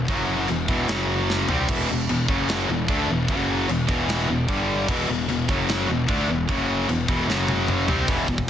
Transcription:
0.08 F#1 F#2 C#3 F#3, kick, china
0.48 E1 E2 B2, china
0.68 E1 E2 B2 E3, kick
0.88 F#1 F#2 C#3 F#3, snare, china
1.30 snare
1.49 C2 C3 G3 C4, floor tom
1.69 E1 E2 B2 E3, kick, crash, china
1.89 E1 E2 B2
2.09 E1 E2 B2, china
2.28 F#1 F#2 C#3 F#3, kick
2.49 snare, china
2.69 E1 E2 B2
2.88 D2 D3 A3 D4, kick, china
3.08 E1 E2 B2
3.28 F#1 F#2 C#3 F#3, kick, china
3.68 E1 E2 B2, china
3.88 E1 E2 B2 E3, kick
4.09 snare, china
4.28 E1 E2 B2
4.49 G1 G2 D3 G3, kick, china
4.88 E1 E2 B2 E3, kick, china, crash
5.09 E1 E2 B2
5.28 E1 E2 B2, china
5.49 F#1 F#2 C#3 F#3, kick
5.68 snare, china
5.89 E1 E2 B2
6.08 D2 D3 A3 D4, kick, china
6.29 E1 E2 B2
6.49 F#1 F#2 C#3 F#3, kick, china
6.89 E1 E2 B2, china
7.08 E1 E2 B2 E3, kick
7.28 F#1 F#2 C#3 F#3, snare
7.48 high tom
7.68 mid tom
7.87 C2 C3 G3 C4, floor tom
8.08 E1 E2 B2 E3, kick, open hi-hat
8.28 E1 E2 B2, kick
8.38 kick

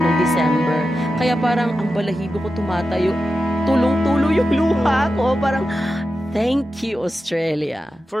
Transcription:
Already playing: E2 B3 D#4
0.35 B3
0.81 A3
2.28 E2 G#3 B3 E4

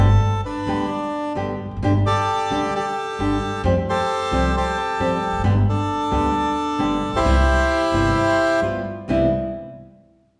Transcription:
Already playing: G1 A4
0.45 D4 B4
0.66 D2 D3 G3 B3 G4
1.35 G1 D3 G3 B3 G4
1.66 E1
1.71 F1
1.77 F#1
1.83 G1 D3 G3 D4 G4
2.06 G4 A4 D5
2.50 D2 D3 G3 D4 G4
2.75 G4 A4 D5
3.19 G1 D3 G3 D4 G4
3.64 F2 F3 G3 C4 G4
3.89 G4 A4 C5
4.31 C2 F3 G3 C4 G4
4.57 G4 A4 C5
4.99 F2 F3 G3 C4 G4
5.27 E1
5.32 F1
5.39 F#1
5.44 G1 D3 G3 B3 G4
5.69 D4 A4
6.11 D2 D3 G3 B3 G4
6.79 G1 D3 G3 B3 G4
7.07 A1
7.13 A#1 G4 C5
7.17 B1 E4
7.25 C2 C3 E3 G3 B3 E4
7.92 G1 C3 E3 G3 B3 E4
8.61 G1 G3 B3 F4
9.08 C2 C3 E3 G3 B3 E4

